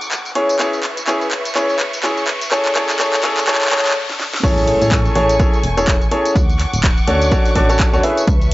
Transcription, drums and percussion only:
0.01 closed hi-hat soft
0.01 tambourine medium
0.11 clap medium
0.11 closed hi-hat medium
0.11 tambourine medium
0.25 closed hi-hat soft
0.25 tambourine soft
0.35 open hi-hat loud
0.49 closed hi-hat medium
0.49 tambourine medium
0.59 clap medium
0.59 closed hi-hat medium
0.59 tambourine medium
0.73 closed hi-hat soft
0.73 tambourine soft
0.83 clap medium
0.83 open hi-hat loud
0.97 closed hi-hat medium
0.97 tambourine medium
1.07 clap medium
1.07 closed hi-hat medium
1.07 tambourine medium
1.21 closed hi-hat soft
1.21 tambourine soft
1.31 clap medium
1.31 open hi-hat loud
1.45 closed hi-hat medium
1.45 tambourine medium
1.55 clap medium
1.55 closed hi-hat medium
1.55 tambourine medium
1.69 closed hi-hat soft
1.69 tambourine soft
1.79 clap medium
1.79 open hi-hat loud
1.93 closed hi-hat medium
1.93 tambourine medium
2.03 clap medium
2.03 closed hi-hat medium
2.03 tambourine medium
2.17 closed hi-hat soft
2.17 tambourine soft
2.27 clap medium
2.27 open hi-hat loud
2.41 closed hi-hat medium
2.41 tambourine medium
2.51 clap medium
2.51 closed hi-hat medium
2.51 tambourine medium
2.65 clap medium
2.65 closed hi-hat soft
2.65 tambourine soft
2.75 clap medium
2.75 open hi-hat loud
2.89 clap medium
2.89 closed hi-hat medium
2.89 tambourine medium
3.00 clap loud
3.00 closed hi-hat medium
3.00 tambourine medium
3.13 clap medium
3.13 closed hi-hat soft
3.13 tambourine soft
3.23 clap loud
3.23 open hi-hat loud
3.37 clap medium
3.37 closed hi-hat medium
3.37 tambourine medium
3.48 clap loud
3.48 closed hi-hat medium
3.48 tambourine medium
3.55 clap medium
3.61 clap medium
3.61 open hi-hat medium
3.61 tambourine soft
3.66 clap medium
3.71 clap loud
3.71 open hi-hat loud
3.78 clap medium
3.86 clap medium
3.86 closed hi-hat medium
3.86 tambourine medium
3.91 clap medium
4.10 snare medium
4.20 snare medium
4.33 snare medium
4.44 kick loud
4.44 closed hi-hat medium
4.44 tambourine medium
4.44 crash loud
4.58 closed hi-hat soft
4.58 tambourine soft
4.68 open hi-hat loud
4.82 closed hi-hat medium
4.82 tambourine medium
4.92 kick loud
4.92 clap loud
4.92 closed hi-hat medium
4.92 tambourine medium
5.06 closed hi-hat soft
5.06 tambourine soft
5.15 open hi-hat loud
5.29 closed hi-hat medium
5.29 tambourine medium
5.40 kick loud
5.40 closed hi-hat medium
5.40 tambourine medium
5.54 closed hi-hat soft
5.54 tambourine soft
5.64 open hi-hat loud
5.78 closed hi-hat medium
5.78 tambourine medium
5.88 kick loud
5.88 clap loud
5.88 closed hi-hat medium
5.88 tambourine medium
6.01 closed hi-hat soft
6.01 tambourine soft
6.11 open hi-hat loud
6.25 closed hi-hat medium
6.25 tambourine medium
6.36 kick loud
6.36 closed hi-hat medium
6.36 tambourine medium
6.49 closed hi-hat soft
6.49 tambourine soft
6.60 clap soft
6.60 open hi-hat loud
6.74 closed hi-hat medium
6.74 tambourine medium
6.84 kick loud
6.84 clap loud
6.84 closed hi-hat medium
6.84 tambourine medium
6.97 closed hi-hat soft
6.97 tambourine soft
7.08 open hi-hat loud
7.22 closed hi-hat medium
7.22 tambourine medium
7.32 kick loud
7.32 closed hi-hat medium
7.32 tambourine medium
7.46 open hi-hat medium
7.46 tambourine soft
7.56 kick medium
7.56 open hi-hat loud
7.70 closed hi-hat medium
7.70 tambourine medium
7.80 kick loud
7.80 clap loud
7.80 closed hi-hat medium
7.80 tambourine medium
7.94 closed hi-hat soft
7.94 tambourine soft
8.04 open hi-hat loud
8.17 closed hi-hat medium
8.17 tambourine medium
8.27 kick loud
8.27 closed hi-hat medium
8.41 closed hi-hat soft
8.41 tambourine soft

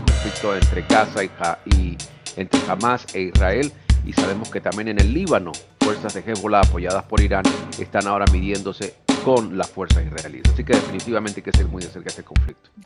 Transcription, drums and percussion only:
0.08 kick loud
0.08 crash medium
0.36 closed hi-hat medium
0.62 kick medium
0.62 closed hi-hat medium
0.90 snare loud
0.90 closed hi-hat medium
1.17 closed hi-hat medium
1.44 closed hi-hat medium
1.71 kick loud
1.71 closed hi-hat medium
2.00 closed hi-hat medium
2.26 closed hi-hat medium
2.53 snare medium
2.53 closed hi-hat medium
2.81 closed hi-hat medium
3.08 closed hi-hat medium
3.35 kick medium
3.35 closed hi-hat medium
3.63 closed hi-hat medium
3.90 kick medium
3.90 closed hi-hat medium
4.17 snare loud
4.17 closed hi-hat medium
4.45 closed hi-hat medium
4.72 closed hi-hat medium
4.99 kick loud
4.99 closed hi-hat medium
5.27 closed hi-hat medium
5.54 closed hi-hat medium
5.81 snare medium
5.81 closed hi-hat medium
6.09 closed hi-hat medium
6.35 closed hi-hat medium
6.63 kick medium
6.63 closed hi-hat medium
6.90 closed hi-hat medium
7.17 kick medium
7.17 closed hi-hat medium
7.45 snare loud
7.45 closed hi-hat medium
7.72 closed hi-hat medium
8.01 closed hi-hat medium
8.27 kick loud
8.27 closed hi-hat medium
8.55 closed hi-hat medium
8.82 closed hi-hat medium
9.09 snare medium
9.09 closed hi-hat medium
9.37 closed hi-hat medium
9.63 closed hi-hat medium
9.90 kick loud
9.90 closed hi-hat medium
10.18 closed hi-hat medium
10.45 kick medium
10.45 closed hi-hat medium
10.73 snare loud
10.73 closed hi-hat medium
10.99 closed hi-hat medium
11.27 closed hi-hat medium
11.54 kick loud
11.54 closed hi-hat medium
11.81 closed hi-hat medium
12.09 closed hi-hat medium
12.36 kick medium

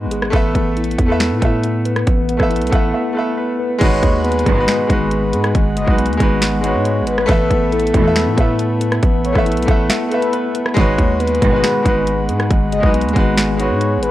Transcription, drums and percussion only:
0.11 closed hi-hat medium
0.22 cross-stick loud
0.33 kick loud
0.33 closed hi-hat medium
0.55 kick loud
0.55 closed hi-hat medium
0.77 closed hi-hat medium
0.84 closed hi-hat medium
0.91 closed hi-hat medium
0.98 kick medium
0.98 closed hi-hat medium
1.20 finger snap loud
1.20 snare loud
1.20 closed hi-hat medium
1.42 kick medium
1.42 closed hi-hat medium
1.63 closed hi-hat medium
1.85 closed hi-hat medium
1.96 cross-stick loud
1.96 closed hi-hat soft
2.07 kick loud
2.07 closed hi-hat medium
2.29 closed hi-hat medium
2.40 kick medium
2.40 cross-stick medium
2.51 closed hi-hat medium
2.56 closed hi-hat medium
2.61 closed hi-hat medium
2.67 closed hi-hat medium
2.72 kick loud
2.72 closed hi-hat medium
3.81 kick loud
3.81 closed hi-hat medium
3.81 crash loud
4.03 kick loud
4.03 closed hi-hat medium
4.25 closed hi-hat medium
4.32 closed hi-hat medium
4.39 closed hi-hat medium
4.46 kick loud
4.46 closed hi-hat medium
4.68 finger snap loud
4.68 snare loud
4.68 closed hi-hat medium
4.90 kick medium
4.90 closed hi-hat medium
5.11 closed hi-hat medium
5.33 closed hi-hat medium
5.44 cross-stick loud
5.44 closed hi-hat soft
5.55 kick loud
5.55 closed hi-hat medium
5.77 closed hi-hat medium
5.88 kick medium
5.98 closed hi-hat medium
6.06 closed hi-hat medium
6.13 closed hi-hat soft
6.20 kick loud
6.20 closed hi-hat medium
6.42 finger snap loud
6.42 snare loud
6.42 closed hi-hat medium
6.64 closed hi-hat medium
6.85 closed hi-hat medium
7.07 closed hi-hat medium
7.18 cross-stick loud
7.29 kick loud
7.29 closed hi-hat medium
7.51 kick loud
7.51 closed hi-hat medium
7.72 closed hi-hat medium
7.80 closed hi-hat medium
7.87 closed hi-hat medium
7.94 kick loud
7.94 closed hi-hat medium
8.16 finger snap loud
8.16 snare loud
8.16 closed hi-hat medium
8.38 kick loud
8.38 closed hi-hat medium
8.59 closed hi-hat medium
8.81 closed hi-hat medium
8.92 cross-stick loud
8.92 closed hi-hat soft
9.03 kick loud
9.03 closed hi-hat medium
9.25 closed hi-hat medium
9.35 kick loud
9.35 cross-stick medium
9.46 closed hi-hat medium
9.52 closed hi-hat medium
9.57 closed hi-hat medium
9.62 closed hi-hat medium
9.68 kick loud
9.68 closed hi-hat medium
9.90 finger snap loud
9.90 snare loud
9.90 closed hi-hat medium
10.11 closed hi-hat medium
10.22 closed hi-hat medium
10.33 closed hi-hat medium
10.55 closed hi-hat medium
10.66 cross-stick loud
10.77 kick loud
10.77 closed hi-hat medium
10.98 kick loud
10.98 closed hi-hat medium
11.20 closed hi-hat medium
11.27 closed hi-hat medium
11.35 closed hi-hat medium
11.42 kick medium
11.42 closed hi-hat medium
11.64 finger snap loud
11.64 snare loud
11.64 closed hi-hat medium
11.85 kick loud
11.85 closed hi-hat medium
12.07 closed hi-hat medium
12.29 closed hi-hat medium
12.40 cross-stick loud
12.40 closed hi-hat soft
12.51 kick loud
12.51 closed hi-hat medium
12.72 closed hi-hat medium
12.83 kick medium
12.94 closed hi-hat medium
13.01 closed hi-hat medium
13.09 closed hi-hat soft
13.16 kick loud
13.16 closed hi-hat medium
13.37 finger snap loud
13.37 snare loud
13.37 closed hi-hat medium
13.60 closed hi-hat medium
13.81 closed hi-hat medium
14.03 closed hi-hat medium

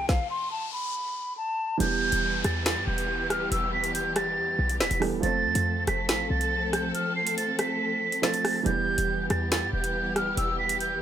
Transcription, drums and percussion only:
0.09 kick loud
0.09 snare medium
1.80 closed hi-hat medium
2.12 closed hi-hat medium
2.44 cross-stick medium
2.44 closed hi-hat medium
2.66 finger snap medium
2.66 snare loud
2.66 closed hi-hat medium
2.98 closed hi-hat medium
3.30 cross-stick medium
3.30 closed hi-hat medium
3.52 closed hi-hat medium
3.84 closed hi-hat medium
3.95 closed hi-hat medium
4.16 cross-stick loud
4.16 closed hi-hat medium
4.70 closed hi-hat medium
4.81 finger snap medium
4.81 snare loud
4.91 closed hi-hat medium
5.02 cross-stick medium
5.02 open hi-hat medium
5.23 closed hi-hat medium
5.55 closed hi-hat medium
5.87 cross-stick medium
5.87 closed hi-hat medium
6.09 finger snap medium
6.09 snare loud
6.09 closed hi-hat medium
6.41 closed hi-hat medium
6.73 cross-stick medium
6.73 closed hi-hat medium
6.95 closed hi-hat medium
7.27 closed hi-hat medium
7.38 closed hi-hat medium
7.59 cross-stick medium
7.59 closed hi-hat medium
8.12 closed hi-hat medium
8.23 finger snap medium
8.23 snare loud
8.34 closed hi-hat medium
8.45 cross-stick medium
8.45 open hi-hat medium
8.66 closed hi-hat medium
8.98 closed hi-hat medium
9.30 cross-stick medium
9.30 closed hi-hat medium
9.52 finger snap medium
9.52 snare loud
9.52 closed hi-hat medium
9.84 closed hi-hat medium
10.16 cross-stick medium
10.16 closed hi-hat medium
10.37 closed hi-hat medium
10.69 closed hi-hat medium
10.81 closed hi-hat medium

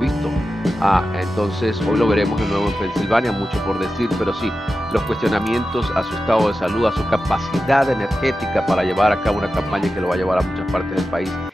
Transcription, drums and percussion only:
0.07 kick loud
0.07 open hi-hat medium
0.36 kick loud
0.65 snare loud
0.65 open hi-hat medium
0.94 kick medium
1.22 open hi-hat medium
1.52 snare soft
1.80 snare medium
1.94 snare medium
2.09 mid tom medium
2.24 snare medium
2.38 kick loud
2.38 crash medium
2.67 kick medium
2.67 closed hi-hat medium
2.96 snare loud
2.96 closed hi-hat medium
3.25 closed hi-hat medium
3.53 kick loud
3.53 closed hi-hat medium
3.82 closed hi-hat medium
4.11 snare loud
4.11 closed hi-hat medium
4.39 closed hi-hat soft
4.68 kick loud
4.68 closed hi-hat medium
4.97 kick medium
4.97 closed hi-hat medium
5.26 snare loud
5.26 closed hi-hat medium
5.53 closed hi-hat medium
5.82 kick loud
5.82 closed hi-hat medium
6.11 closed hi-hat medium
6.39 snare medium
6.39 closed hi-hat medium
6.68 closed hi-hat medium
6.96 kick loud
6.96 closed hi-hat medium
7.25 kick medium
7.25 closed hi-hat medium
7.54 snare loud
7.54 closed hi-hat medium
7.82 closed hi-hat medium
8.11 kick loud
8.11 closed hi-hat medium
8.40 closed hi-hat medium
8.68 snare loud
8.68 closed hi-hat medium
8.97 closed hi-hat medium
9.25 kick medium
9.25 closed hi-hat medium
9.54 kick medium
9.54 closed hi-hat medium
9.83 snare loud
9.83 closed hi-hat medium
10.12 closed hi-hat medium
10.40 kick loud
10.40 closed hi-hat medium
10.68 kick medium
10.68 closed hi-hat medium
10.97 snare medium
10.97 closed hi-hat medium
11.25 closed hi-hat medium

